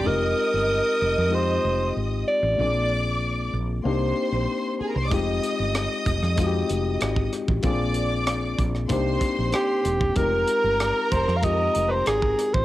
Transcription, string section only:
X:1
M:4/4
L:1/16
Q:1/4=95
K:Fdor
V:1 name="String section"
[ee']12- [ee']2 z2 | [dd']6 z2 [cc']4- [cc']3/2 z/2 [Aa]/2 [Bb]/2 [cc']/2 [dd']/2 | [ee']12- [ee']2 z2 | [dd']6 z2 [cc']6 z2 |
[Bb]12- [Bb]2 z2 |]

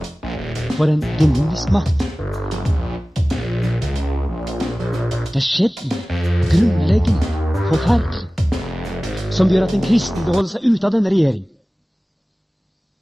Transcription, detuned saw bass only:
X:1
M:4/4
L:1/16
Q:"Swing 16ths" 1/4=92
K:Bbdor
V:1 name="Detuned saw bass" clef=bass
z B,,, E,,, E,,, z2 B,,,4 D,, z2 G,,,3 | B,,,2 z2 B,,,3 D,,3 B,,,3 B,,,2 B,,, | z4 z F,,6 E,,3 G,, C,, | F,,,2 z2 F,,,3 A,,,3 F,,,3 F,,,2 F,,, |]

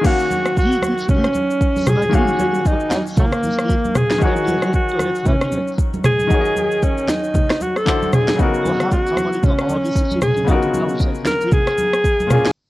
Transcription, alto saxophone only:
X:1
M:4/4
L:1/16
Q:"Swing 16ths" 1/4=115
K:Ebm
V:1 name="Alto saxophone"
G4 G4 D6 A2 | G4 E4 B,6 A2 | G4 G4 D4 z2 A2- | A4 D2 E4 G =A3 _A2 |
G4 G4 D6 A2 | G4 z2 B2 A6 A2 |]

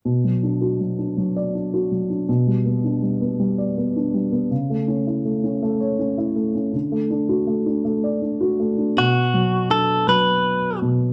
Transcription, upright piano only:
X:1
M:6/8
L:1/16
Q:3/8=54
K:Bm
V:1 name="Upright piano"
B,, F, D F F, D F, d D F F, D | B,, G, B, D G, B, G, d B, D G, B, | C, A, C E A, C A, c C E A, C | D, A, D F A, D A, d D F A, D |
B,,2 F,2 D2 F,4 B,,2 |]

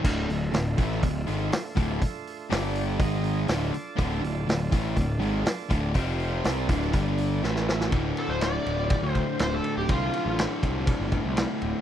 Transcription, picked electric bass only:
X:1
M:4/4
L:1/16
Q:1/4=122
K:Dm
V:1 name="Picked electric bass" clef=bass
D,,,2 D,,,2 D,,,2 A,,,2 D,,,2 ^G,,,2 z2 D,,,2 | z4 G,,,4 ^G,,,4 D,,,2 z2 | D,,,2 D,,,2 D,,,2 A,,,2 D,,,2 ^G,,,2 z2 D,,,2 | F,,,4 C,,2 D,,,2 G,,,4 A,,,4 |
D,,,2 z D,,,3 D,,,3 D,,2 z D,,,2 z D,,, | C,,2 z A,,,2 z C,,3 G,,,2 C,,2 z D,,, z |]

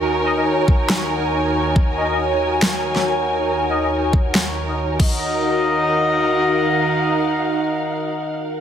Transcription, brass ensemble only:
X:1
M:4/4
L:1/16
Q:"Swing 16ths" 1/4=139
K:Ebm
V:1 name="Brass ensemble"
z2 [EBe] [EBe] z12 | z2 [EBe] [EBe] z12 | z2 [EBe] [EBe] z6 z [EBe] z2 [EBe]2- | [EBe]16- |
[EBe]16 |]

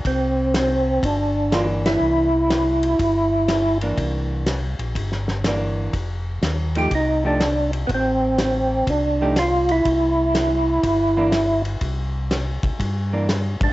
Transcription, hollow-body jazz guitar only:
X:1
M:4/4
L:1/8
Q:"Swing" 1/4=122
K:Cmix
V:1 name="Hollow-body jazz guitar"
z6 [E,B,D]2- | [E,B,D] z6 [E,B,D]- | [E,B,D]2 z4 [E,B,D]2 | z3 [F,A,_EG] z [F,A,EG] z2 |
z4 z [F,A,_EG] z2 | z4 z [E,B,D] z2 | z4 z [E,B,D] z2 |]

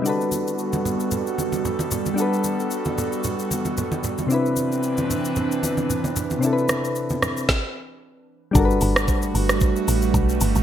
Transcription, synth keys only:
X:1
M:4/4
L:1/8
Q:"Swing 16ths" 1/4=113
K:G
V:1 name="Synth keys"
[G,DFAB]8 | [G,DFAB]8 | [C,CDEB]8 | [C,CDEAB]4 z4 |
[G,DFA_B=B]8 |]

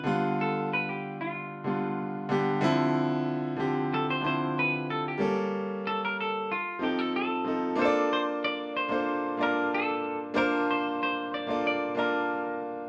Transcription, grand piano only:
X:1
M:4/4
L:1/16
Q:1/4=93
K:Ddor
V:1 name="Grand piano"
[D,G,B,F]4- [D,G,B,F] z4 z [D,G,B,F]2 z2 [D,G,B,G] z | [D,F,CE]4 z2 [D,F,CG]2 z2 [D,F,CE]4 z2 | [G,_B,^CA]4- [G,B,CA] z4 z [F,=C_EA]2 z2 [F,CEA] z | [K:Bblyd] [B,DFAcd]4 z3 [B,DFAc]2 z [B,DFda]4 z2 |
[B,DFca]4 z3 [B,DFAd]2 z [B,DFda]4 z2 |]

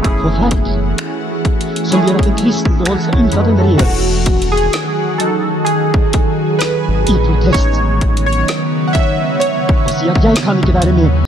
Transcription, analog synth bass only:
X:1
M:4/4
L:1/16
Q:"Swing 16ths" 1/4=64
K:E
V:1 name="Analog synth bass" clef=bass
F,,,4 z8 C,, C,, F,,2 | E,,,4 z8 z G,,, ^A,,,2 | A,,,4 z8 z E,, D,,2 |]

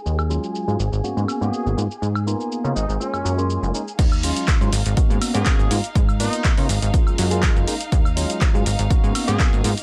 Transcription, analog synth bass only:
X:1
M:4/4
L:1/16
Q:1/4=122
K:G#dor
V:1 name="Analog synth bass" clef=bass
D,,3 z2 G,, G,,, G,,, G,, G,, z G,, z G,,, G,, z | G,,3 z2 C, G,,, G,,, z F,, F,,3 F,,, z2 | D,,3 z2 G,, G,,, G,,, z G,, z G,, z G,,, G,, z | G,,3 z2 C, G,,, G,,, z F,, F,,3 F,,, z2 |
D,,3 z2 G,, G,,, G,,, z G,, z G,, z G,,, G,, z |]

